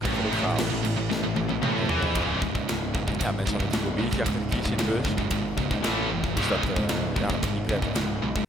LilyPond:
<<
  \new Staff \with { instrumentName = "Distorted electric guitar" } { \clef bass \time 4/4 \key cis \minor \tempo 4 = 114 a,8 a,16 a,16 a,16 a,16 a,16 a,16 a,16 a,16 a,16 a,16 a,8 e8 | r1 | r1 | r1 | }
  \new Staff \with { instrumentName = "Distorted electric guitar" } { \clef bass \time 4/4 \key cis \minor a,8 a,16 a,16 a,16 a,16 a,16 a,16 a,16 a,16 a,16 a,16 a,8 e8 | <cis, gis, cis>8 <cis, gis,>16 <cis, gis,>16 <cis, gis,>8 <cis, gis,>16 <cis, gis,>16 <cis, gis,>8 <cis, gis,>16 <cis, gis,>16 <cis, gis,>8 <cis, gis,>16 <cis, gis,>16 | <cis, gis,>8 <cis, gis,>16 <cis, gis,>16 <cis, gis,>8 <cis, gis,>16 <cis, gis,>16 <cis, gis,>8 <cis, gis,>16 <cis, gis,>16 <a, e a>8 <a, e>16 <a, e>16 | <cis, gis, cis>8 <cis, gis,>16 <cis, gis,>16 <cis, gis,>8 <cis, gis,>16 <cis, gis,>16 <cis, gis,>8 <cis, gis,>16 <cis, gis,>16 <cis, gis,>8 <cis, gis,>16 <cis, gis,>16 | }
  \new Staff \with { instrumentName = "Distorted electric guitar" } { \clef bass \time 4/4 \key cis \minor a,8 a,16 a,16 a,16 a,16 a,16 a,16 a,16 a,16 a,16 a,16 a,8 e8 | <cis, gis, cis>8 <cis, gis,>16 <cis, gis,>16 <cis, gis,>8 <cis, gis,>16 <cis, gis,>16 <cis, gis,>8 <cis, gis,>16 <cis, gis,>16 <cis, gis,>8 <cis, gis,>16 <cis, gis,>16 | <cis, gis,>8 <cis, gis,>16 <cis, gis,>16 <cis, gis,>8 <cis, gis,>16 <cis, gis,>16 <cis, gis,>8 <cis, gis,>16 <cis, gis,>16 <a, e a>8 <a, e>16 <a, e>16 | <cis, gis, cis>8 <cis, gis,>16 <cis, gis,>16 <cis, gis,>8 <cis, gis,>16 <cis, gis,>16 <cis, gis,>8 <cis, gis,>16 <cis, gis,>16 <cis, gis,>8 <cis, gis,>16 <cis, gis,>16 | }
  \new Staff \with { instrumentName = "Picked electric bass" } { \clef bass \time 4/4 \key cis \minor a,,8 a,,16 a,,16 a,,16 a,,16 a,,16 a,,16 a,,16 a,,16 a,,16 a,,16 a,,8 e,8 | cis,,8 cis,,8 cis,,8 fis,,8 gis,,8 cis,,8 cis,,8 b,,8 | cis,,8 cis,,8 cis,,8 fis,,8 gis,,8 cis,,8 a,,8 fis,,8 | cis,,8 cis,,8 cis,,8 fis,,8 gis,,8 cis,,8 cis,,8 b,,8 | }
  \new DrumStaff \with { instrumentName = "Drums" } \drummode { \time 4/4 <cymc bd>8 cymc8 <cymc sn>8 cymc8 sn8 tommh16 tommh16 toml8 tomfh16 tomfh16 | <bd rb>8 bd16 bd16 <rb sn>8 bd16 bd16 <bd rb>8 bd16 bd16 <rb sn>8. bd16 | <bd rb>8 bd16 bd16 <rb sn>8 bd16 bd16 <bd rb>8 bd16 bd16 <rb sn>8. bd16 | <bd rb>8 bd16 bd16 <rb sn>8 bd16 bd16 <bd rb>8 bd16 bd16 <rb sn>8. bd16 | }
>>